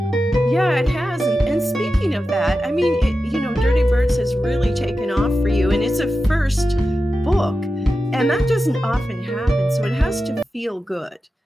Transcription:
0.00 0.29 G2 medium
0.00 0.31 G2 medium
0.00 0.12 G4 medium
0.13 0.34 A#4 medium
0.32 0.83 G2 medium
0.32 0.85 C3 medium
0.32 0.87 B4 medium
0.32 kick medium
0.67 1.97 F4 soft
0.86 1.36 G2 medium
0.86 1.39 B2 medium
0.86 1.19 C#5 loud
0.86 kick medium
1.20 1.73 D5 loud
1.40 1.90 G2 medium
1.40 1.92 A2 medium
1.40 kick medium
1.75 2.28 C#5 loud
1.94 2.44 G2 medium
1.94 2.46 G2 medium
1.94 kick medium
2.29 2.81 D5 medium
2.47 3.00 F2 medium
2.47 2.97 G2 medium
2.47 kick medium
2.82 3.02 B4 medium
3.02 3.54 D2 medium
3.02 3.51 G2 medium
3.02 3.33 C#5 medium
3.02 kick medium
3.34 3.56 C#5 medium
3.55 4.08 B1 medium
3.55 4.05 G2 medium
3.55 4.96 B4 medium
3.55 kick medium
4.09 4.62 B1 medium
4.09 4.59 G2 medium
4.09 kick medium
4.44 5.48 F4 soft
4.63 4.94 G1 medium
4.63 5.13 G2 medium
4.63 kick medium
4.95 5.70 B4 soft
4.95 muted upright bass stroke soft
5.17 5.69 B1 medium
5.17 5.67 G2 medium
5.17 6.22 D4 soft
5.17 kick medium
5.49 6.22 F4 soft
5.70 6.23 A1 medium
5.70 6.20 G2 medium
5.70 6.22 B4 soft
5.70 kick medium
6.24 6.77 G1 medium
6.24 6.74 G2 medium
6.24 kick medium
6.57 8.37 F4 soft
6.77 7.30 D2 medium
6.77 7.27 G2 medium
6.77 kick medium
7.13 7.88 G4 soft
7.32 7.84 G2 medium
7.32 7.82 G2 medium
7.32 8.38 D4 soft
7.32 kick medium
7.86 8.36 G2 medium
7.86 8.38 B2 medium
7.86 8.20 G4 soft
7.86 kick medium
8.20 8.73 A#4 medium
8.39 8.92 C3 medium
8.39 8.90 C3 medium
8.39 kick medium
8.75 8.87 C5 medium
8.93 9.45 A#2 medium
8.93 9.43 C3 medium
8.93 9.49 C#5 medium
8.93 kick medium
9.28 10.02 A#4 soft
9.47 9.99 C3 medium
9.47 9.97 C3 medium
9.47 9.80 D5 medium
9.47 kick medium
9.83 10.35 E5 medium
10.01 10.43 A2 medium
10.01 10.43 C3 medium
10.01 kick medium
10.05 10.43 A#4 soft
10.37 10.43 D5 medium

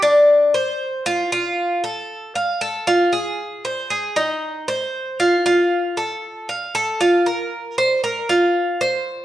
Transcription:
0.02 0.53 D4 medium
0.54 1.04 C5 medium
1.06 1.31 F4 medium
1.32 1.82 F4 medium
1.84 2.34 A4 medium
2.35 2.60 F5 medium
2.61 2.86 A4 medium
2.87 3.12 F4 medium
3.13 3.63 G#4 medium
3.65 3.90 C5 medium
3.90 4.15 G#4 medium
4.16 4.66 D#4 medium
4.68 5.18 C5 medium
5.20 5.45 F4 medium
5.46 5.96 F4 medium
5.97 6.47 A4 medium
6.49 6.74 F5 medium
6.75 7.00 A4 medium
7.01 7.25 F4 medium
7.26 7.76 A#4 medium
7.78 8.03 C5 medium
8.04 8.29 A#4 medium
8.29 8.79 F4 medium
8.81 9.25 C5 medium

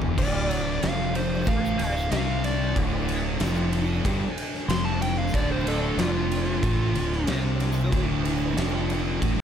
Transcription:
0.00 0.16 E1 loud
0.00 0.17 E2 medium
0.00 0.15 D3 medium
0.00 0.17 E3 loud
0.00 0.14 A3 medium
0.00 0.15 E4 medium
0.00 floor tom medium
0.16 0.78 D1 medium
0.16 0.81 D2 loud
0.16 9.40 D3 medium
0.16 0.82 D3 loud
0.16 9.40 A3 medium
0.16 9.40 D4 medium
0.16 0.81 D5 loud
0.16 kick loud
0.16 crash loud
0.51 ride medium
0.82 1.43 F1 loud
0.82 1.46 F2 loud
0.82 1.46 F3 loud
0.82 1.15 F5 loud
0.82 snare loud
0.82 ride loud
1.15 1.47 C5 medium
1.15 ride medium
1.47 1.77 A1 loud
1.47 1.79 A2 loud
1.47 1.79 A3 loud
1.47 2.10 F5 medium
1.47 kick loud
1.47 ride loud
1.79 2.10 D1 medium
1.79 2.06 D2 medium
1.79 ride medium
2.11 2.72 C2 medium
2.11 2.75 C3 medium
2.11 2.75 C4 loud
2.11 2.43 F5 medium
2.11 snare loud
2.11 ride loud
2.44 2.76 D5 loud
2.44 snare soft
2.44 ride medium
2.75 3.37 D1 loud
2.75 3.39 D2 loud
2.75 3.40 D3 loud
2.75 kick loud
2.75 ride medium
3.08 ride medium
3.40 4.01 F1 loud
3.40 4.04 F2 loud
3.40 4.05 F3 loud
3.40 snare loud
3.40 ride loud
3.73 ride medium
4.05 4.20 G1 loud
4.05 4.20 G2 loud
4.05 4.21 G3 loud
4.05 kick loud
4.05 ride loud
4.38 ride medium
4.55 snare soft
4.68 5.30 F1 loud
4.68 5.33 F2 loud
4.68 5.34 F3 loud
4.68 4.85 C6 loud
4.68 snare loud
4.68 ride loud
4.85 5.01 A5 medium
5.02 5.18 G5 medium
5.02 snare soft
5.02 ride medium
5.18 5.34 F5 medium
5.33 5.95 D1 loud
5.33 5.97 D2 loud
5.33 5.99 D3 loud
5.33 5.50 D5 loud
5.33 kick loud
5.33 ride loud
5.52 5.68 C5 medium
5.67 5.99 A4 medium
5.67 ride medium
5.97 6.58 F1 loud
5.97 6.62 F2 loud
5.97 6.62 F3 loud
5.97 7.24 F4 loud
5.97 snare loud
5.97 ride loud
6.32 ride medium
6.63 6.93 A1 loud
6.63 6.94 A2 loud
6.63 6.95 A3 loud
6.63 kick loud
6.63 ride loud
6.94 7.25 D1 medium
6.94 7.21 D2 medium
6.94 ride medium
7.12 snare soft
7.26 7.88 C2 loud
7.26 7.91 C3 loud
7.26 7.92 C4 loud
7.26 snare loud
7.26 ride loud
7.60 snare soft
7.60 ride medium
7.92 8.53 D1 medium
7.92 8.56 D2 loud
7.92 8.56 D3 loud
7.92 kick loud
7.92 ride loud
8.25 ride medium
8.56 9.17 F1 loud
8.56 9.21 F2 loud
8.56 9.21 F3 loud
8.56 snare loud
8.56 ride loud
8.90 ride medium
9.21 9.37 A1 medium
9.21 9.36 A2 loud
9.21 9.37 A3 loud
9.21 kick loud
9.21 ride loud
9.37 9.40 F2 medium

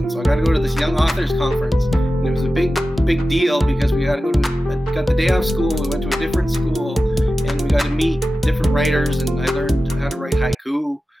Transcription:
0.00 1.88 B2 medium
0.00 1.88 G3 medium
0.00 1.89 B3 medium
0.00 0.22 F4 medium
0.00 1.90 G4 medium
0.00 1.90 B4 medium
0.25 0.45 E1 loud
0.25 0.55 A4 loud
0.25 kick loud
0.46 0.96 E1 loud
0.46 kick medium
0.57 0.86 G4 medium
0.77 clap medium
0.88 1.27 F4 medium
0.98 1.69 E1 loud
0.98 kick loud
1.09 clap loud
1.30 1.47 G4 medium
1.51 1.69 A4 medium
1.72 1.92 E1 loud
1.72 1.90 B4 medium
1.72 kick medium
1.90 2.94 F1 loud
1.90 5.23 F3 medium
1.90 5.24 A3 medium
1.90 5.25 C4 medium
1.90 2.23 A4 loud
1.90 5.25 A4 medium
1.90 kick loud
1.96 5.26 C5 medium
2.24 2.54 G4 medium
2.56 2.74 F4 medium
2.76 2.94 G4 loud
2.76 clap loud
2.98 3.38 F1 loud
2.98 3.37 E4 medium
2.98 kick medium
3.40 3.57 F4 medium
3.61 3.81 F1 loud
3.61 3.90 A4 loud
3.61 kick loud
3.82 4.12 F1 loud
3.82 kick medium
3.92 4.22 G4 medium
4.24 4.63 F4 medium
4.34 5.05 F1 loud
4.34 kick loud
4.44 clap loud
4.65 4.83 G4 medium
4.87 5.04 A4 medium
5.07 5.28 F1 loud
5.07 5.25 B4 medium
5.07 kick medium
5.26 6.29 E1 loud
5.26 8.59 B2 medium
5.26 8.60 G3 medium
5.26 8.60 B3 medium
5.26 8.61 G4 medium
5.26 5.58 A4 loud
5.26 kick loud
5.26 closed hi-hat medium
5.31 8.62 B4 medium
5.50 closed hi-hat medium
5.60 5.90 G4 medium
5.70 closed hi-hat medium
5.77 closed hi-hat medium
5.85 closed hi-hat medium
5.92 6.09 F4 medium
5.92 closed hi-hat medium
6.12 6.30 G4 medium
6.12 clap loud
6.12 closed hi-hat medium
6.33 6.74 E1 loud
6.33 6.73 E4 medium
6.33 kick medium
6.33 closed hi-hat medium
6.54 closed hi-hat medium
6.75 6.93 F4 medium
6.75 closed hi-hat medium
6.96 7.16 E1 loud
6.96 7.26 A4 loud
6.96 kick loud
6.96 closed hi-hat medium
7.17 7.68 E1 loud
7.17 kick medium
7.17 closed hi-hat medium
7.28 7.57 G4 medium
7.38 closed hi-hat medium
7.49 clap medium
7.59 7.99 F4 medium
7.59 closed hi-hat medium
7.70 8.40 E1 loud
7.70 kick loud
7.80 clap loud
7.80 closed hi-hat medium
8.01 8.19 G4 medium
8.01 closed hi-hat medium
8.22 8.40 A4 medium
8.22 closed hi-hat medium
8.43 8.63 E1 loud
8.43 8.61 B4 medium
8.43 kick medium
8.43 closed hi-hat medium
8.62 9.65 F1 loud
8.62 10.55 F3 medium
8.62 10.55 A3 medium
8.62 10.55 C4 medium
8.62 8.94 A4 loud
8.62 10.55 A4 medium
8.62 kick loud
8.62 closed hi-hat medium
8.67 10.55 C5 medium
8.85 closed hi-hat medium
8.95 9.25 G4 medium
9.06 closed hi-hat medium
9.13 closed hi-hat medium
9.20 closed hi-hat medium
9.27 9.45 F4 medium
9.27 closed hi-hat medium
9.48 9.66 G4 loud
9.48 clap loud
9.48 closed hi-hat medium
9.69 10.09 F1 loud
9.69 10.08 E4 medium
9.69 kick medium
9.69 closed hi-hat medium
9.90 closed hi-hat medium
10.11 10.29 F4 medium
10.11 closed hi-hat medium
10.32 10.52 F1 loud
10.32 10.55 A4 loud
10.32 kick loud
10.32 closed hi-hat medium

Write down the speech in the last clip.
And so I got to go to this Young Authors Conference. And it was a big, big deal because we got to go to, a, got the day off school. We went to a different school and we got to meet different writers. And I learned how to write haiku